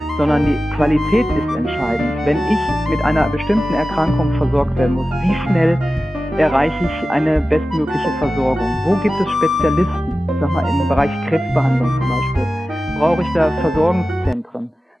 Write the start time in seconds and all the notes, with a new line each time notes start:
Already playing: D#2 D#4 D#5 A#5 D#6
0.09 C6
0.25 A#3 A#4 G5 A#5
0.44 G#1 D#4 D#5 D#6
0.75 D#3 D#4 D#5 G#5 A#5
0.96 C6
1.14 F#3 F#4 F#5
1.29 D#2 D#3 D#4 D#5
1.48 D6
1.64 F#3 F#4 D#5 F5
1.81 D2
1.99 D3 D4 D5
2.16 F#5
2.33 F#3 F#4 F#5 A5
2.68 A1 D4 D5 D6
2.86 C6
3.04 A3 A4 A5
3.19 G1 D4 D5 D6
3.38 B5
3.56 D3 D4 D5
3.90 G3 G4 G5
4.07 B1 D3 D4 D5
4.42 G3 G4 G5
4.58 F1
4.76 F3 F4 F5
4.95 A#5
5.11 F4 F5 G#5 F6
5.28 C4 C5 C6
5.44 C2 G#3 G#4 F5 G#5
5.80 F4 D#5 F5 F6
5.97 G1
6.15 D4 D5 D6
6.31 G3 G4 G5
6.48 B3 B4 F5 B5
6.83 D2 D4 D5 D6
7.18 G4 G5 G6
7.35 D2
7.52 C4 C5 C6
7.70 B5
7.87 F#4 F#5 A5 F#6
8.04 C4 C5 C6
8.22 A1 A3 A4 F#5 A5
8.56 F#4 F#5 A5 F#6
8.73 G1
8.91 D4 D5 D6
9.08 G3 G4 G5 B5
9.25 B3 B4 B5 D6
9.59 D2 D4 D5 D6
9.94 G4 G5 G6
10.11 F2
10.29 C4 C5 C6
10.47 C6
10.62 F4 F5 A#5 F6
10.80 C4 C5 C6
10.97 G#2 G#3 G#4 F5 G5
11.31 F4 F5 F6
11.49 C2
11.65 A#3 A#4 A#5
11.82 D#3 D#4 D#5 D6
12.00 G3 G4 G5 C6
12.35 G2 A#3 A#4 G#5 A#5
12.69 D#4 D#5 G5 D#6
12.87 D2
13.04 C4 C5 C6
13.21 B5
13.39 F#4 F#5 A5 F#6
13.58 C4 C5 C6
13.73 F#2 A3 A4 A5
13.90 F#5
14.09 F#4 F#5 F#6
14.24 G2 A5